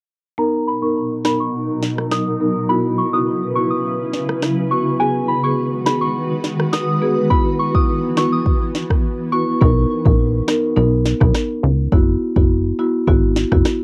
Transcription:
0.38 ambient pad B2 F#3 D#4 A#4, marimba B3 D#4 A#4, synth bell A#5
0.67 synth bell B5
0.82 marimba B3 D#4 A#4, synth bell C#6
1.25 marimba B3 D#4 A#4, synth bell B5, cross-stick, snare
1.40 synth bell C#6
1.83 snare
1.98 cross-stick
2.12 synth bell D#6, cross-stick, snare
2.40 marimba B3 D#4 A#4
2.69 ambient pad C#3 E4 B4, marimba B3 E4 F#4, synth bell B5
2.98 synth bell C#6
3.13 marimba B3 E4 F#4, synth bell D#6
3.55 marimba B3 E4 F#4, synth bell C#6
3.71 synth bell D#6
4.13 snare
4.29 cross-stick
4.42 cross-stick, snare
4.71 marimba B3 E4 F#4, synth bell C#6
5.00 ambient pad D#3 G#3 F#4 B4, marimba B3 F#4 G#4, synth bell G#5
5.28 synth bell B5
5.43 marimba B3 F#4 G#4, synth bell C#6
5.86 marimba B3 F#4 G#4, synth bell B5, cross-stick, snare
6.01 synth bell C#6
6.44 snare
6.60 cross-stick
6.73 synth bell D#6, cross-stick, snare
7.02 marimba B3 F#4 G#4
7.30 ambient pad E3 B3, marimba B3 E4 F#4, synth bell B5, kick
7.59 synth bell C#6
7.75 marimba B3 E4 F#4, synth bell D#6, kick
8.17 marimba B3 E4 F#4, synth bell C#6, cross-stick, snare
8.32 synth bell D#6
8.46 kick
8.75 snare
8.90 kick, cross-stick
9.32 marimba B3 E4 F#4, synth bell C#6
9.61 analog synth bass B1, marimba B3 D#4 A#4, kick
10.05 analog synth bass A#1, marimba B3 D#4 A#4, kick
10.48 marimba B3 D#4 A#4, cross-stick, snare
10.76 analog synth bass B1, marimba B3 D#4 A#4
11.06 snare
11.21 analog synth bass B1, marimba B3 D#4 A#4, kick, cross-stick
11.35 cross-stick, snare
11.63 analog synth bass C#2
11.92 analog synth bass F#1, marimba B3 E4 F#4, kick
12.36 analog synth bass F#1, marimba B3 E4 F#4, kick
12.79 marimba B3 E4 F#4
13.07 analog synth bass G#1, marimba B3 E4 F#4, kick
13.36 snare
13.52 analog synth bass F#1, marimba B3 E4 F#4, kick, cross-stick
13.65 cross-stick, snare

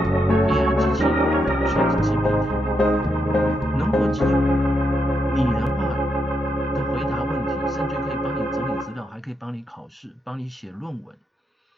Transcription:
Already playing: tonewheel organ F#4 A4 D#5
0.05 fingered electric bass F#1, tonewheel organ F#3 A3 C#4
0.29 upright piano A3 C#4 F#4 A4 C#5, tonewheel organ F#4 A4 C#5
0.51 fingered electric bass C#2
0.76 upright piano A3 C#4 F#4 A4 C#5, tonewheel organ C5
0.99 fingered electric bass D#2, upright piano D#3, tonewheel organ F3 G3 C#4 G4 A#4 D#5
1.24 upright piano A#3 C#4 D#4 G4 A#4
1.32 tonewheel organ C#5
1.47 fingered electric bass C2, tonewheel organ D#5
1.75 fingered electric bass A#1, upright piano A#3 C#4 D#4 G4 A#4, tonewheel organ D#4 G#4 C5
1.98 fingered electric bass G#1, upright piano G#2, tonewheel organ C3 G#3 C4
2.24 upright piano G#3 C4 D#4 G#4 C5
2.50 fingered electric bass C2
2.79 upright piano G#3 C4 D#4 G#4 C5
3.03 fingered electric bass D#2, tonewheel organ D#3 G#3 C4
3.34 upright piano G#3 C4 D#4 G#4 C5
3.62 fingered electric bass D2
3.93 upright piano G#3 C4 D#4 G#4 C5
4.18 upright piano C#2 C#4 F4 G#4 C5, fingered electric bass C#2, tonewheel organ F3 C#4 G#4 C5

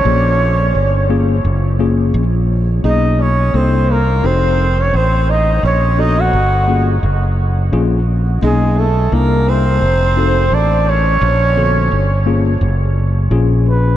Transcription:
Already playing: tenor saxophone C#4, flugelhorn C#5
0.05 fretless electric bass A#1, tine electric piano A#3 C#4 F4 G#4
0.75 fretless electric bass G1
1.09 tine electric piano A#3 C#4 F4 G#4
1.45 fretless electric bass F#1
1.79 tine electric piano A#3 C#4 F4 G#4
2.14 fretless electric bass A#1
2.84 fretless electric bass B1, tine electric piano A#3 C#4 D#4 G#4, tenor saxophone D#4, flugelhorn D#5
3.19 tenor saxophone C#4, flugelhorn C#5
3.53 fretless electric bass C2, tine electric piano A#3 D4 E4 A4, tenor saxophone C4, flugelhorn C5
3.89 tenor saxophone A#3, flugelhorn A#4
4.23 fretless electric bass F1, tine electric piano C4 D#4 F#4 A4, tenor saxophone C4, flugelhorn C5
4.79 tenor saxophone C#4, flugelhorn C#5
4.94 fretless electric bass A1, tenor saxophone C4, flugelhorn C5
5.29 tenor saxophone D#4, flugelhorn D#5
5.63 fretless electric bass A#1, tenor saxophone C#4, flugelhorn C#5
5.98 tine electric piano B3 D4 F#4 A4, tenor saxophone D#4, flugelhorn D#5
6.19 tenor saxophone F#4, flugelhorn F#5
6.33 fretless electric bass G1
6.68 tine electric piano A#3 C#4 F4 G#4
7.03 fretless electric bass F#1
7.72 fretless electric bass A#1, tine electric piano A#3 C#4 F4 G#4
8.42 fretless electric bass B1, tenor saxophone G#3, tine electric piano A#3 C#4 D#4 G#4, flugelhorn G#4
8.77 tenor saxophone A3, flugelhorn A4
9.12 fretless electric bass C2, tine electric piano A#3 D4 E4 A#4, tenor saxophone A#3, flugelhorn A#4
9.48 tenor saxophone C4, flugelhorn C5
9.82 fretless electric bass F1
10.17 tine electric piano C4 D#4 F#4 A4
10.52 fretless electric bass A1, tenor saxophone D4, flugelhorn D5
10.88 tenor saxophone C#4, flugelhorn C#5
11.21 fretless electric bass A#1
11.56 tine electric piano D3 B3 F#4 A4
11.91 fretless electric bass G1
12.26 tine electric piano A#3 C#4 F4 G#4
12.61 fretless electric bass F#1
13.31 fretless electric bass A#1, tine electric piano A#2 C#4 F4 G#4
13.69 flugelhorn B4

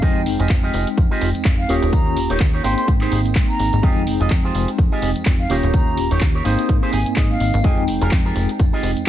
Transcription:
0.02 analog synth bass F2, tine electric piano G#3 C4 D#4 G5, clean electric guitar F4 G4 G#4 D#5, kick, closed hi-hat, tambourine
0.16 tambourine
0.26 analog synth bass F1, open hi-hat, tambourine
0.39 analog synth bass F1, clean electric guitar F4 G4 G#4 D#5, closed hi-hat, tambourine
0.49 analog synth bass F2, kick, clap, closed hi-hat, tambourine
0.63 clean electric guitar F4 G4 G#4 D#5, tambourine
0.73 analog synth bass F1, open hi-hat, tambourine
0.87 closed hi-hat, tambourine
0.98 analog synth bass F2, kick, closed hi-hat, tambourine
1.11 clean electric guitar F4 G4 G#4 D#5, tambourine
1.21 analog synth bass F1, open hi-hat, tambourine
1.35 analog synth bass F2, closed hi-hat, tambourine
1.45 analog synth bass F2, muted clean electric guitar stroke, kick, clap, closed hi-hat, tambourine
1.59 flute F5, muted clean electric guitar stroke, tambourine
1.68 analog synth bass D#1, tine electric piano A#3 C#4 F4 G4, clean electric guitar D#4 G4 A#4 C#5, open hi-hat, tambourine
1.82 analog synth bass D#1, closed hi-hat, tambourine
1.93 analog synth bass D#2, flute A#5, kick, closed hi-hat, tambourine
2.06 tambourine
2.16 analog synth bass D#1, open hi-hat, tambourine
2.30 analog synth bass D#1, clean electric guitar D#4 G4 A#4 C#5, closed hi-hat, tambourine
2.40 analog synth bass D#2, kick, clap, closed hi-hat, tambourine
2.54 clean electric guitar D#4 G4 A#4 C#5, tambourine
2.63 analog synth bass G#1, tine electric piano A#3 C4 D#4 G5, clean electric guitar D#4 G4 G#4 C5, flute C6, open hi-hat, tambourine
2.77 flute C6, closed hi-hat, tambourine
2.88 analog synth bass G#2, kick, closed hi-hat, tambourine
3.01 clean electric guitar D#4 G4 G#4 C5, clap, tambourine
3.11 analog synth bass G#1, open hi-hat, tambourine
3.25 closed hi-hat, tambourine
3.35 analog synth bass G#2, muted clean electric guitar stroke, kick, clap, closed hi-hat, tambourine
3.49 flute A#5, muted clean electric guitar stroke, tambourine
3.59 analog synth bass G#1, open hi-hat, tambourine
3.73 analog synth bass G#1, closed hi-hat, tambourine
3.82 analog synth bass F2, tine electric piano G#3 C4 D#4 G5, clean electric guitar F4 G4 G#4 D#5, kick, closed hi-hat, tambourine
3.97 tambourine
4.07 analog synth bass F1, open hi-hat, tambourine
4.20 analog synth bass F1, clean electric guitar F4 G4 G#4 D#5, closed hi-hat, tambourine
4.30 analog synth bass F2, kick, clap, closed hi-hat, tambourine
4.44 clean electric guitar F4 G4 G#4 C5, tambourine
4.55 analog synth bass F1, open hi-hat, tambourine
4.68 closed hi-hat, tambourine
4.78 analog synth bass F2, kick, closed hi-hat, tambourine
4.92 clean electric guitar F4 G4 G#4 D#5, tambourine
5.02 analog synth bass F1, open hi-hat, tambourine
5.15 analog synth bass F2, closed hi-hat, tambourine
5.25 analog synth bass F2, muted clean electric guitar stroke, kick, clap, closed hi-hat, tambourine
5.40 flute F5, muted clean electric guitar stroke, tambourine
5.49 analog synth bass D#1, tine electric piano A#3 C#4 F4 G4, clean electric guitar D#4 G4 A#4 C#5, open hi-hat, tambourine
5.63 analog synth bass D#1, closed hi-hat, tambourine
5.74 analog synth bass D#2, flute A#5, kick, closed hi-hat, tambourine
5.87 tambourine
5.97 analog synth bass D#1, open hi-hat, tambourine
6.11 analog synth bass D#1, clean electric guitar D#4 G4 A#4 C#5, closed hi-hat, tambourine
6.21 analog synth bass D#2, kick, clap, closed hi-hat, tambourine
6.35 clean electric guitar D#4 G4 A#4 C#5, tambourine
6.45 analog synth bass G#1, tine electric piano A#3 C4 D#4, clean electric guitar D#4 G4 G#4 C5, open hi-hat, tambourine
6.58 closed hi-hat, tambourine
6.69 analog synth bass G#2, kick, closed hi-hat, tambourine
6.83 clean electric guitar D#4 G4 G#4 C5, tambourine
6.93 analog synth bass G#1, flute G#5, clean electric guitar G#5, open hi-hat, tambourine
7.06 analog synth bass G#2, closed hi-hat, tambourine
7.16 analog synth bass G#2, clean electric guitar D#5, muted clean electric guitar stroke, kick, clap, closed hi-hat, tambourine
7.30 flute F5, muted clean electric guitar stroke, tambourine
7.40 analog synth bass G#1, open hi-hat, tambourine
7.54 analog synth bass G#1, closed hi-hat, tambourine
7.63 analog synth bass F2, tine electric piano G#3 C4 D#4 G5, clean electric guitar F4 G4 G#4 D#5, kick, closed hi-hat, tambourine
7.77 tambourine
7.87 analog synth bass F1, open hi-hat, tambourine
8.02 analog synth bass F1, clean electric guitar F4 G4 G#4 A#4, closed hi-hat, tambourine
8.11 analog synth bass F2, kick, clap, closed hi-hat, tambourine
8.25 clean electric guitar F4 G4 G#4 A#4, tambourine
8.36 analog synth bass F1, open hi-hat, tambourine
8.49 closed hi-hat, tambourine
8.59 analog synth bass F2, kick, closed hi-hat, tambourine
8.73 clean electric guitar F4 G4 G#4 D#5, tambourine
8.83 analog synth bass F1, open hi-hat, tambourine
8.96 analog synth bass F2, closed hi-hat, tambourine

